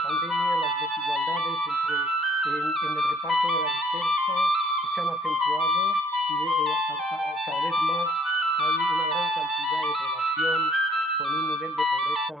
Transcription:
0.00 0.11 E6 medium
0.09 0.28 D6 loud
0.29 0.64 B5 medium
0.63 0.74 A5 medium
0.75 0.87 A5 medium
0.89 0.98 A5 medium
0.99 1.17 A5 medium
1.16 1.38 B5 loud
1.37 1.68 D6 medium
1.68 1.90 E6 medium
1.88 2.05 F#6 medium
2.06 2.24 E6 loud
2.23 2.44 G6 loud
2.43 2.58 E6 medium
2.59 2.78 E6 medium
2.76 2.95 D6 medium
2.96 3.10 D6 loud
3.29 3.50 B5 loud
3.49 3.64 D6 loud
3.65 3.83 A5 medium
3.82 4.03 B5 medium
4.02 4.19 D6 medium
4.17 4.34 C6 medium
4.35 4.56 D6 loud
4.55 4.62 E6 soft
4.60 4.79 D6 medium
4.78 4.85 C6 soft
4.83 5.07 D6 medium
5.25 5.39 C6 medium
5.40 5.58 B5 loud
5.59 5.90 D6 medium
5.93 5.99 D6 medium
6.12 6.43 B5 medium
6.46 6.68 C6 loud
6.66 6.94 A5 medium
6.94 7.01 A5 medium
6.99 7.17 G5 medium
7.18 7.34 G5 medium
7.35 7.53 A5 medium
7.52 7.71 B5 loud
7.71 8.03 D6 medium
8.06 8.24 E6 medium
8.25 8.44 F#6 loud
8.42 8.61 E6 loud
8.59 8.78 D6 loud
8.79 9.13 B5 medium
9.11 9.47 A5 medium
9.47 9.65 A5 medium
9.64 9.85 B5 loud
9.83 9.96 D6 loud
9.95 10.06 E6 medium
10.05 10.17 D6 medium
10.17 10.36 E6 loud
10.37 10.56 F#6 loud
10.55 10.71 E6 loud
10.72 10.90 G6 loud
10.91 11.07 E6 medium
11.08 11.17 E6 medium
11.17 11.26 E6 medium
11.24 11.54 D6 loud
11.78 12.00 B5 loud
11.98 12.17 D6 medium
12.16 12.31 A5 medium

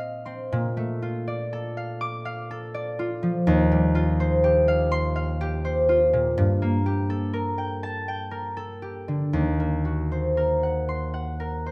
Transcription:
0.00 0.51 A#2 medium
0.00 0.82 A#3 medium
0.00 0.25 C4 medium
0.00 0.56 C5 medium
0.00 0.17 D#5 medium
0.00 1.76 F5 medium
0.00 0.82 A#5 medium
0.00 0.24 C6 medium
0.25 0.56 C4 soft
0.25 0.55 C6 medium
0.52 3.53 A#2 medium
0.77 3.53 A3 medium
1.02 2.98 F4 medium
1.28 2.73 D5 medium
1.53 2.49 A4 medium
1.77 2.24 F5 medium
2.01 3.53 D6 loud
2.25 4.67 F5 medium
2.51 3.53 A4 medium
2.74 3.52 D5 medium
2.99 3.94 F4 medium
3.23 6.42 F3 medium
3.47 6.42 D#2 loud
3.72 7.62 G3 medium
3.95 5.88 F4 medium
4.20 5.63 C5 medium
4.44 5.40 G4 medium
4.68 5.14 F5 medium
4.92 6.42 C6 loud
5.16 6.42 F5 medium
5.41 6.85 G4 medium
5.65 6.42 C5 medium
5.89 6.42 F4 medium
6.13 6.42 A#2 medium
6.38 9.38 G2 loud
6.62 9.59 A#3 medium
6.86 8.81 G4 medium
7.10 8.56 A4 medium
7.34 8.30 A#4 medium
7.58 8.07 G5 medium
7.83 9.38 A5 medium
8.08 9.38 G5 medium
8.31 10.36 A#4 medium
8.57 9.38 A4 medium
8.82 9.38 G4 medium
9.08 9.38 D3 medium
9.33 11.71 D#2 medium
9.60 11.71 A#3 medium
9.85 11.71 F#4 medium
10.12 11.65 C5 medium
10.37 11.39 A#4 medium
10.63 11.13 F#5 medium
10.89 11.71 C6 medium
11.14 11.71 F#5 medium
11.40 11.71 A#4 medium
11.66 11.71 C5 medium

